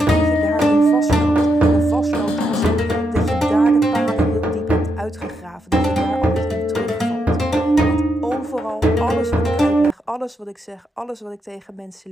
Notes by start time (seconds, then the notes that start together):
0.00 D4
0.07 D#4 D#5, riq, frame drum, darbuka dum
0.35 riq
0.59 D4 D5, riq, darbuka tek, frame drum
0.86 D#5, riq
1.06 D#5, frame drum
1.11 D4 D5, riq, darbuka dum
1.36 riq, darbuka tek, frame drum
1.61 riq, frame drum, darbuka dum
1.89 riq
2.13 riq, darbuka tek, frame drum
2.26 riq, darbuka ka
2.38 riq, darbuka tek
2.51 riq, darbuka ka
2.62 G3 A3, darbuka dum, frame drum
2.78 A#3
2.89 A#3, darbuka tek, frame drum
3.15 darbuka dum, frame drum
3.28 C4
3.41 D4
3.66 darbuka tek, frame drum
3.82 C4
3.92 A#3, darbuka ka
4.08 A3
4.18 darbuka dum, frame drum
4.43 darbuka tek, frame drum
4.69 darbuka dum, frame drum
5.21 darbuka tek, frame drum
5.48 darbuka ka
5.72 C4, frame drum, darbuka dum
5.84 D4
5.96 C4, darbuka tek, frame drum
6.23 darbuka dum, frame drum
6.36 A3
6.50 A3
6.75 A#3, darbuka tek, frame drum
6.88 A3
7.00 A#3
7.27 darbuka dum, frame drum
7.40 C4
7.52 D4, darbuka tek, frame drum
7.77 D#4, darbuka dum, frame drum
8.05 darbuka ka
8.31 darbuka tek, frame drum
8.45 darbuka ka
8.58 darbuka tek
8.69 darbuka ka
8.82 A3 A4, darbuka dum, frame drum
8.93 A#3 A#4
9.06 A#4, darbuka tek, frame drum
9.10 A#3
9.32 darbuka dum, frame drum
9.45 C4
9.58 D4 D5
9.84 darbuka tek, frame drum